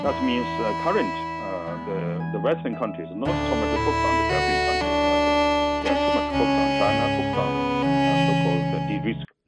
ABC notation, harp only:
X:1
M:6/8
L:1/8
Q:3/8=39
K:Dlyd
V:1 name="Harp"
z4 g e | z6 | z6 |]
V:2 name="Harp" clef=bass
E,,3 [E,G,B,]3 | [D,,,D,,] A,, D, F,3 | C,, G,, C, E,3 |]